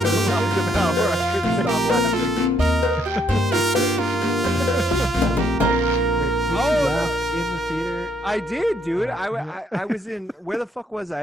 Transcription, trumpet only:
\new Staff \with { instrumentName = "Trumpet" } { \time 4/4 \key bes \major \tempo 4 = 129 g'8 f'2. g'8 | bes'8 a'4 bes'4 r8 c''8 bes'8 | g'8 f'2. g'8 | bes'1~ |
bes'1 | }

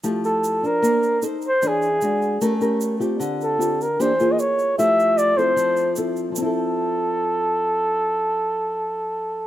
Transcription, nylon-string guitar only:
\new Staff \with { instrumentName = "Nylon-string guitar" } { \time 4/4 \key f \major \tempo 4 = 152 << { <a e' g'>4. <d' c''>4. <ees' a' c''>8 r8 | <d' gis' cis''>8 r8 <aes d' ges'>4 <cis' g' bes'>8 <cis' g' bes'>4 <c' f' g'>8~ | <c' f' g'>4 <c' f' g'>8 r8 <bes d' g'>8 <bes f' aes'>4. | <a e' g'>4. <c' e' a'>4. <c' e' a'>4 |
<f c' e' a'>1~ | <f c' e' a'>1 | } \\ { f2 bes4 r4 | e4 r4 a2 | d2 e4 r4 | f2 f2 |
r1 | r1 | } >> }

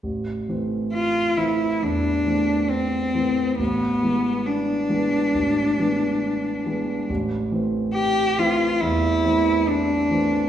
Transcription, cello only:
\new Staff \with { instrumentName = "Cello" } { \time 4/4 \key a \minor \tempo 4 = 69 r4 f'8 e'8 d'4 c'4 | b4 d'2. | r4 g'8 f'8 e'4 d'4 | }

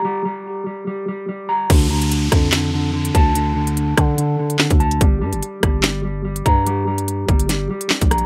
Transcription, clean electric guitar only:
\new Staff \with { instrumentName = "Clean electric guitar" } { \clef bass \time 4/4 \key d \minor \tempo 4 = 145 <g bes''>8 g4 g8 g8 g8 g8 bes''8 | d8 d4 d8 d8 d8 d8 a''8 | d8 d4 d8 d8 d8 d8 a''8 | g8 g4 g8 g8 g8 g8 bes''8 |
g8 g4 g8 g8 g8 g8 bes''8 | }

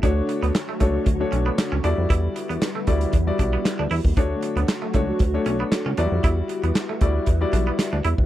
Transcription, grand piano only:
\new Staff \with { instrumentName = "Grand piano" } { \time 4/4 \key e \dorian \tempo 4 = 116 <a d' fis' cis''>4 r8 <a d' fis' cis''>8 r16 <a d' fis' cis''>4 r16 <g e' fis' d''>8~ | <g e' fis' d''>4 r8 <g e' fis' d''>8 r16 <g e' fis' d''>4 r8. | <a d' fis' cis''>4 r8 <a d' fis' cis''>8 r16 <a d' fis' cis''>4 r16 <fis g e' fis' d''>8~ | <fis g e' fis' d''>4 r8 <g e' fis' d''>8 r16 <g e' fis' d''>4 r8. | }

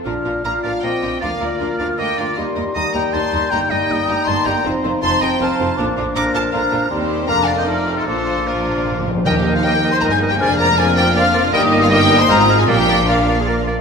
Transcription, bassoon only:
\new Staff \with { instrumentName = "Bassoon" } { \clef bass \time 3/4 \key bes \major \tempo 4 = 157 d'4 d'4 c'4 | bes2. | g4 g2 | g2. |
f4 f4 f4 | f4 f4 f4 | g4 bes4 a4 | f4 f4. r8 |
\key ees \major ees8 ees8 ees8 ees8 ees8 ees8 | f8 f8 f8 f8 f8 f8 | g8 g8 g8 g8 aes8 aes8 | bes8 bes8 bes8 bes8 bes8 bes8 | }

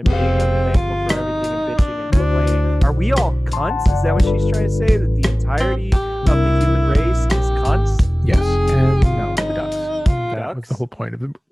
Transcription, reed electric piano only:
\new Staff \with { instrumentName = "Reed electric piano" } { \time 6/8 \key f \dorian \tempo 4. = 58 << { r2. | r2 <a'' c'''>16 <fis'' a''>16 <d'' fis''>16 <b' d''>16~ | <b' d''>16 r2 r8. | r2. |
r2. | } \\ { <f c' g' aes' f''>2. | <d d' e' fis' c''>2. | <g d' f' a' b'>2. | <c c' d' e' bes'>2. |
<f c' ees' aes' g''>2. | } >> }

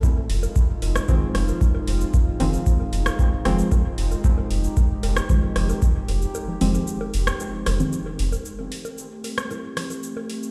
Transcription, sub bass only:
\new Staff \with { instrumentName = "Sub bass" } { \clef bass \time 4/4 \key f \lydian \tempo 4 = 114 r8 f,,8 r8 f,,8 r8 f,,8 r8 f,,8 | r8 f,,8 r8 f,,8 r8 f,,8 r8 f,,8 | r8 f,,8 r8 f,,8 r8 f,,8 r8 f,,8 | r8 f,,8 r8 f,,8 r8 f,,8 r8 f,,8 |
r1 | }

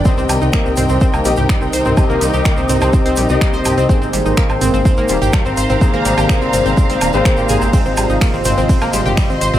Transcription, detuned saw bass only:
\new Staff \with { instrumentName = "Detuned saw bass" } { \clef bass \time 4/4 \key c \minor \tempo 4 = 125 r16 c,16 c,16 c,16 r16 c,16 c,16 c,16 r16 c,16 bes,,16 c,16 r16 c,16 c,16 c,16 | r16 c,16 c,16 c,16 r16 c,16 c,16 c,16 r16 c,16 bes,,16 c,16 r16 c,16 c,16 c,16 | r16 aes,,16 aes,,16 aes,,16 r16 aes,,16 aes,,16 aes,,16 r16 aes,,16 ees,,16 aes,,16 r16 aes,,16 aes,,16 aes,,16 | r16 aes,,16 aes,,16 aes,,16 r16 aes,,16 aes,,16 aes,,16 r16 aes,,16 ees,,16 aes,,16 r16 aes,,16 aes,,16 aes,,16 |
r16 aes,,16 aes,,16 aes,,16 r16 aes,,16 aes,,16 aes,,16 r16 aes,,16 aes,,16 aes,,16 r16 aes,,16 aes,,16 aes,,16 | }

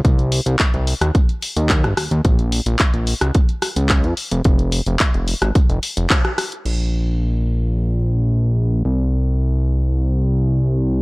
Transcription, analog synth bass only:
\new Staff \with { instrumentName = "Analog synth bass" } { \clef bass \time 4/4 \key bes \minor \tempo 4 = 109 c,8. c,16 r16 c,16 r16 ees,16 r8. ees,8 g,,16 ees,16 ees,16 | bes,,8. bes,,16 r16 bes,,16 r16 des,16 r8. des,8 f,16 r16 f,,16 | f,,8. f,,16 r16 f,,16 r16 aes,,16 r16 f,,16 r16 f,,16 r4 | bes,,1 |
c,1 | }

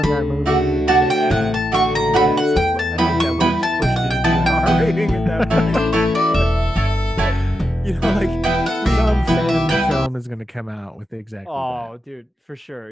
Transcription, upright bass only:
\new Staff \with { instrumentName = "Upright bass" } { \clef bass \time 3/4 \key e \dorian \tempo 4 = 143 d,2. | a,,2. | e,2. | b,,2. |
a,,2. | e,,4 g,,4 fis,,4 | e,,2. | b,,4 b,,4 cis,4 | }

